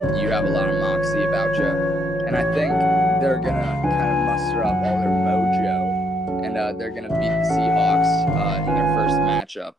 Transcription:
X:1
M:6/8
L:1/8
Q:3/8=51
K:F#m
V:1 name="Flute"
c6 | c f z ^e g2 | f4- f z | [K:A] e f2 ^e g2 |]
V:2 name="Grand piano"
G,,, [^E,CB]3 [E,CB]2 | A,,, [F,CA]2 C,, [^E,DB]2 | F,, [F,CA]3 [F,CA]2 | [K:A] A,,, [CA] [CA] G,,, [C^EB] [CEB] |]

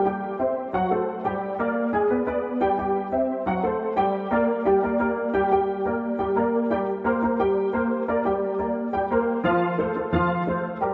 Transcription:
X:1
M:4/4
L:1/8
Q:1/4=176
K:Gm
V:1 name="Grand piano"
[G,Gg]2 [Cc=e]2 [^F,^F^f] [A,Ac]2 [G,Gg]- | [G,Gg] [B,Bd]2 [_A,_A_a] [=B,=Bd] [B,Bd]2 [G,Gg] | [G,Gg]2 [Cc=e]2 [^F,^F^f] [A,Ac]2 [G,Gg]- | [G,Gg] [B,Bd]2 [G,Gg] [B,Bd] [B,Bd]2 [G,Gg] |
[G,Gg]2 [B,Bd]2 [G,Gg] [B,Bd]2 [G,Gg] | z [B,Bc] [B,Bc] [G,Gg]2 [B,Bc]2 [B,Bd] | [G,Gg]2 [B,Bd]2 [G,Gg] [B,Bc]2 [F,Ff]- | [F,Ff] [A,Ac] [A,Ac] [F,Ff]2 [A,Ac]2 [G,GB] |]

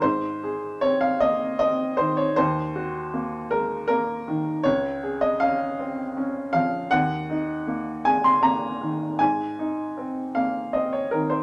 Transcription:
X:1
M:3/4
L:1/16
Q:1/4=79
K:Ebdor
V:1 name="Upright piano"
c4 d f e2 e2 c d | c6 B2 B4 | d3 e f2 z4 f2 | g6 a c' b4 |
a6 f2 e d B c |]
V:2 name="Upright piano"
A,,2 A2 C2 B,2 C2 E,2 | E,,2 G2 B,2 A,2 B,2 E,2 | D,,2 A2 D2 C2 D2 F,2 | E,,2 E2 B,2 A,2 B,2 E,2 |
A,,2 E2 C2 B,2 C2 E,2 |]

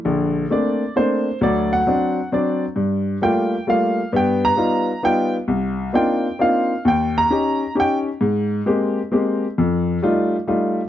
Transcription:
X:1
M:3/4
L:1/8
Q:"Swing" 1/4=132
K:Bb
V:1 name="Upright piano"
z2 d2 c2 | d ^f3 d z | z2 g2 f2 | g ^a3 g z |
z2 g2 f2 | g b3 g z | z6 | z6 |]
V:2 name="Upright piano"
[B,,,D,]2 [A,B,CD] z [A,B,CD] z | [D,,^F,]2 [F,CD] z [F,CD] z | G,,2 [G,A,B,F] z [G,A,B,F] z | [G,,=B,]2 [G,B,^DF] z [G,B,DF] z |
C,,2 [B,CDEF] z [B,CDEF] z | E,,2 [_DEG] z [DEG] z | _A,,2 [_A,B,CG] z [A,B,CG] z | F,,2 [G,A,EF] z [G,A,EF] z |]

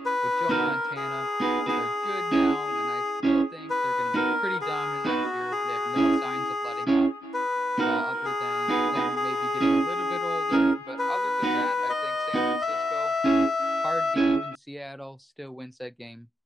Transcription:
X:1
M:4/4
L:1/16
Q:"Swing 16ths" 1/4=66
K:B
V:1 name="Melodica"
B2 A2 G3 G6- G z2 | B2 A2 G2 F2 G6 z2 | B2 A2 G4 G6 A2 | B4 d3 e6- e z2 |]
V:2 name="Clean electric guitar"
z2 [B,DFB] z3 [B,DFB] [B,DFB] z2 [CEGc] z3 [CEGc] z | z2 [B,DFB] z3 [B,DFB] z3 [CEGc] z3 [CEGc] z | z2 [B,DFB] z3 [B,DFB] [B,DFB] z2 [CEGc] z3 [CEGc] z | z2 [B,DFB] z3 [B,DFB] z3 [CEGc] z3 [CEGc] z |]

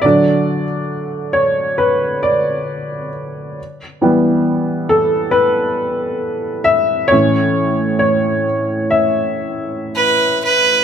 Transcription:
X:1
M:4/4
L:1/8
Q:1/4=67
K:Edor
V:1 name="Fiddle"
z8 | z8 | z6 B B |]
V:2 name="Upright piano"
d3 c B d2 z | z3 A B3 e | c2 c2 e3 z |]
V:3 name="Upright piano" clef=bass
[D,F,D] z6 z | z [E,G,B,]6- [E,G,B,] | [A,,E,C]3 z4 z |]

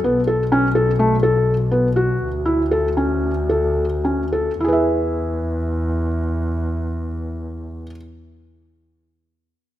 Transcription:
X:1
M:9/8
L:1/8
Q:3/8=70
K:Emix
V:1 name="Felt piano"
B, A C A A, A2 B, F- | F E A C2 A2 C A | [EGBe]8- [EGBe]- | [EGBe]8- [EGBe] |]
V:2 name="Double bass" clef=bass
B,,,8- B,,, | D,,8- D,, | E,,8- E,,- | E,,8- E,, |]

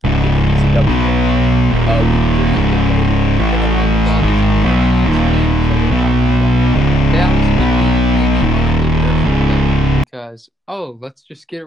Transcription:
X:1
M:4/4
L:1/8
Q:1/4=72
K:C#m
V:1 name="Distorted electric guitar" clef=bass
[C,,G,,C,]2 [B,,F,B,]2 [D,,^A,,D,]2 [C,,G,,C,]2 | [A,,E,A,]2 [G,,D,G,] [B,,F,B,] [D,,^A,,D,]2 [B,,F,B,]2 | [C,,G,,C,]2 [B,,F,B,]2 [D,,^A,,D,]2 [C,,G,,C,]2 |]
V:2 name="Distorted electric guitar" clef=bass
[C,,G,,C,]2 [B,,F,B,]2 [D,,^A,,D,]2 [C,,G,,C,]2 | [A,,E,A,]2 [G,,D,G,] [B,,F,B,] [D,,^A,,D,]2 [B,,F,B,]2 | [C,,G,,C,]2 [B,,F,B,]2 [D,,^A,,D,]2 [C,,G,,C,]2 |]
V:3 name="Fingered electric bass" clef=bass
C,,,2 B,,,2 D,,,2 C,,,2 | A,,,2 G,,, B,,, D,,,2 B,,,2 | C,,,2 B,,,2 D,,,2 C,,,2 |]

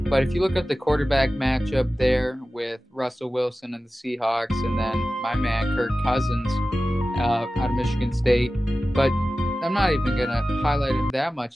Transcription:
X:1
M:4/4
L:1/16
Q:"Swing 16ths" 1/4=108
K:Abmix
V:1 name="Soft synth lead"
z16 | z16 | c'3 c'3 e'2 f'2 e'4 c'2 | d'2 b12 z2 |
c'3 c'3 e'2 f'2 e'4 c'2 |]
V:2 name="Synth keys"
[A,CFc]3 [A,CFc] z2 [A,CEc] z [A,CEc] z2 [A,CEc] z2 [A,CEc] z | z16 | [A,CFc]3 [A,CFc] z2 [A,CEc] z [A,CEc] z2 [A,CEc] z2 [A,CEc] z | [G,DFB]3 [G,DFB] z2 [G,DFB] z [A,DFB] z2 [A,DFB]3 [A,DFB]2 |
[A,CFc]3 [A,CFc] z2 [A,CEc] z [A,CEc] z2 [A,CEc] z2 [A,CEc] z |]
V:3 name="Fingered electric bass" clef=bass
F,,,3 F,,, z2 A,,,4 A,,,2 B,,,2 A,,,2 | z16 | F,,,3 F,,, z2 A,,,4 A,,,2 B,,,2 A,,,2 | G,,,3 F,,, z2 A,,,2 B,,,2 B,,,3 A,,,2 G,,, |
F,,,3 F,,, z2 A,,,4 A,,,2 B,,,2 A,,,2 |]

